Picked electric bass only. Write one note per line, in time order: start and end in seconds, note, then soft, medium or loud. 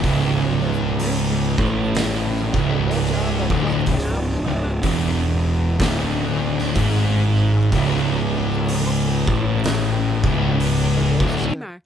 0.03 1.54 C#1 loud
1.58 2.50 A1 medium
2.54 3.46 C#1 loud
3.50 3.85 D1 medium
3.87 4.42 C#1 medium
4.47 4.81 C#1 medium
4.83 5.75 E1 medium
5.79 6.72 D1 medium
6.76 7.68 G#1 loud
7.72 9.23 C#1 loud
9.27 10.20 A1 medium
10.23 11.16 C#1 loud
11.20 11.54 D1 medium